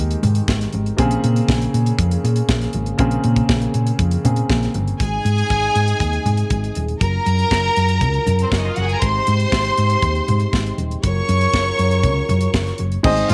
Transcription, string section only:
4.99 6.72 G#4 medium
4.99 6.72 G#5 loud
7.00 8.35 A#4 medium
7.00 8.35 A#5 loud
8.43 8.52 C4 soft
8.43 8.52 C5 medium
8.52 8.60 C#4 medium
8.52 8.60 C#5 medium
8.59 8.68 D#4 medium
8.59 8.68 D#5 medium
8.67 8.77 F4 medium
8.67 8.77 F5 medium
8.76 8.85 F#4 medium
8.76 8.85 F#5 medium
8.85 8.93 G#4 medium
8.85 8.94 G#5 medium
8.93 9.02 A#4 medium
8.93 9.02 A#5 medium
9.02 10.75 C5 medium
9.02 10.75 C6 medium
11.04 12.76 C#5 medium
11.04 12.76 C#6 loud
13.28 13.34 F4 medium
13.28 13.34 F5 medium

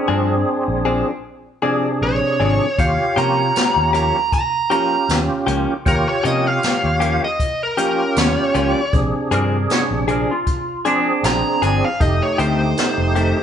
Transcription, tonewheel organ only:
0.00 1.08 C4 medium
0.00 1.08 D4 medium
0.00 1.09 G#4 medium
1.62 2.66 C3 medium
1.62 2.66 D4 medium
1.62 2.67 G#4 medium
2.78 4.17 F4 medium
2.78 4.17 G4 medium
2.78 4.17 C#5 medium
4.70 5.74 C#4 medium
4.70 5.74 F4 medium
4.70 5.74 G4 medium
5.86 7.24 F4 medium
5.86 7.24 G4 medium
5.86 7.24 C#5 medium
7.78 8.81 C#4 medium
7.78 8.82 F4 medium
7.78 8.82 G4 medium
8.93 10.31 C3 medium
8.93 10.31 D4 medium
8.93 10.31 G#4 medium
10.85 11.89 C4 medium
10.85 11.89 D4 medium
10.85 11.89 G#4 medium
12.00 13.38 A3 medium
12.00 13.38 D#4 medium
12.00 13.38 G4 medium

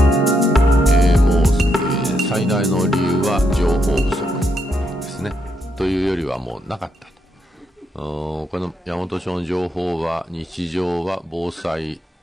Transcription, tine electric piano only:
0.00 1.16 G#3 medium
0.00 1.17 C#4 medium
0.00 1.17 F4 medium
0.00 1.16 F#4 medium
0.00 1.17 A#4 medium
0.00 1.13 D#5 medium
1.13 2.88 F#3 medium
1.13 2.89 A#3 medium
1.13 2.90 C4 medium
1.13 2.90 D#4 medium
1.18 2.91 G#4 medium
3.21 3.48 G#3 medium
3.21 3.49 C#4 medium
3.21 3.49 F4 medium
3.21 3.49 F#4 medium
3.21 3.50 C#5 medium
3.50 4.66 G#3 medium
3.50 4.67 C#4 medium
3.50 4.68 F4 medium
3.50 4.68 F#4 medium
3.55 4.69 A#4 medium
4.69 5.85 G#3 medium
4.69 5.86 C#4 medium
4.69 5.87 F4 medium
4.69 5.87 F#4 medium
4.74 5.88 D#5 medium
5.88 7.64 B3 medium
5.88 7.64 C#4 medium
5.88 7.65 D#4 medium
5.88 7.66 F#4 medium
5.93 7.66 A#4 medium
7.97 8.24 B3 medium
7.97 8.24 C#4 medium
7.97 8.24 D#4 medium
7.97 8.25 F#4 medium
7.97 8.25 B4 medium

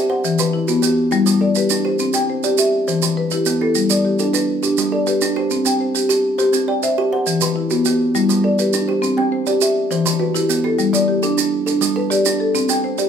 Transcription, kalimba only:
0.00 0.24 G4 medium
0.10 0.54 C5 medium
0.39 0.69 E3 medium
0.68 1.12 F#4 medium
0.82 1.12 B3 medium
1.11 1.41 E4 medium
1.26 1.56 G3 medium
1.41 1.85 A4 medium
1.71 2.00 D4 medium
1.85 2.29 G4 medium
2.14 2.43 C4 medium
2.44 2.88 D5 medium
2.58 2.88 G4 medium
2.88 3.17 C5 medium
3.03 3.32 E3 medium
3.46 3.75 B3 medium
3.61 4.05 E4 medium
3.91 4.20 G3 medium
4.20 4.63 A4 medium
4.34 4.63 D4 medium
4.63 5.07 G4 medium
4.78 5.07 G3 medium
4.92 5.36 A4 medium
5.22 5.51 D4 medium
5.36 5.80 G4 medium
5.65 5.95 C4 medium
6.09 6.39 G4 medium
6.38 6.82 C5 medium
6.53 6.83 C4 medium
6.68 7.12 D5 medium
6.98 7.27 G4 medium
7.13 7.56 C5 medium
7.42 7.71 E3 medium
7.71 8.15 F#4 medium
7.86 8.15 B3 medium
8.15 8.44 E4 medium
8.29 8.59 G3 medium
8.44 8.88 A4 medium
8.74 9.03 D4 medium
8.89 9.32 G4 medium
9.18 9.47 C4 medium
9.47 9.91 D5 medium
9.62 9.91 G4 medium
9.91 10.20 C5 medium
10.06 10.35 E3 medium
10.19 10.64 F#4 medium
10.49 10.79 B3 medium
10.64 11.08 E4 medium
10.94 11.23 G3 medium
11.23 11.65 A4 medium
11.38 11.67 D4 medium
11.66 11.95 A4 medium
11.81 12.11 G3 medium
11.96 12.40 A4 medium
12.26 12.55 D4 medium
12.69 12.99 C4 medium
12.99 13.09 D5 medium

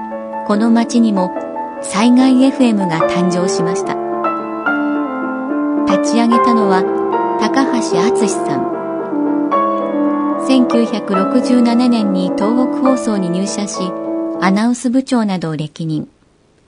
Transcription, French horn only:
2.99 3.43 F4 medium
3.41 3.84 G4 medium
3.82 4.26 F4 medium
4.24 4.65 E4 medium
4.66 5.08 D4 medium
5.06 5.50 C4 medium
5.48 6.32 D4 medium
6.30 7.12 G4 loud
7.11 7.53 F4 medium
7.51 7.90 E4 medium
7.91 8.33 G4 loud
8.31 8.72 F4 medium
8.70 9.14 E4 medium
9.12 9.50 D4 medium
9.50 9.94 E4 medium
9.93 10.36 D4 medium
10.34 10.89 E4 medium
11.17 11.59 C#4 medium
11.58 11.99 B3 medium
11.99 12.44 C#4 medium
12.43 12.89 D4 medium
12.87 14.58 E4 medium

